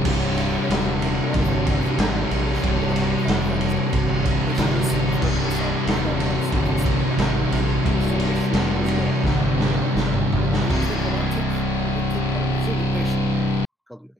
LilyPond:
<<
  \new Staff \with { instrumentName = "Distorted electric guitar" } { \clef bass \time 4/4 \key des \lydian \tempo 4 = 92 <c, g, c>1 | <c, g, c>1 | <c, g, c>1 | <c, g, c>1 |
<c, g, c>1 | }
  \new Staff \with { instrumentName = "Distorted electric guitar" } { \clef bass \time 4/4 \key des \lydian <c, g, c>2~ <c, g, c>8 <c, g, c>8 <c, g, c>4 | <c, g, c>2~ <c, g, c>8 <c, g, c>8 <c, g, c>4 | <c, g, c>2~ <c, g, c>8 <c, g, c>8 <c, g, c>4 | <c, g, c>2~ <c, g, c>8 <c, g, c>8 <c, g, c>4 |
<c, g, c>1 | }
  \new Staff \with { instrumentName = "Distorted electric guitar" } { \clef bass \time 4/4 \key des \lydian <c, g, c>2 <c, g, c>2 | <c, g, c>2 <c, g, c>2 | <c, g, c>2 <c, g, c>2 | <c, g, c>2 <c, g, c>2 |
<c, g, c>1 | }
  \new Staff \with { instrumentName = "Fingered electric bass" } { \clef bass \time 4/4 \key des \lydian c,,4 ees,,4 g,,4 aes,,8 bes,,8 | c,,4 f,,4 g,,4 g,,8 g,,8 | c,,4 ees,,4 g,,4 aes,,8 bes,,8 | c,,4 f,,4 g,,4 g,,8 g,,8 |
c,,1 | }
  \new DrumStaff \with { instrumentName = "Drums" } \drummode { \time 4/4 <cymc bd cymr>8 cymr8 <cymr sn>8 cymr8 <bd cymr>8 <bd cymr>8 <cymr sn>8 cymr16 sn16 | <bd cymr>8 cymr8 <cymr sn>8 cymr8 <bd cymr>8 <bd cymr>8 <cymr sn>8 cymr16 sn16 | <cymc bd>8 cymr8 <cymr sn>8 cymr8 <bd cymr>8 <bd cymr>8 <cymr sn>8 cymr8 | <bd cymr>8 cymr8 <cymr sn>8 cymr8 <bd sn>8 sn8 sn16 toml16 tomfh16 sn16 |
<cymc bd>4 r4 r4 r4 | }
>>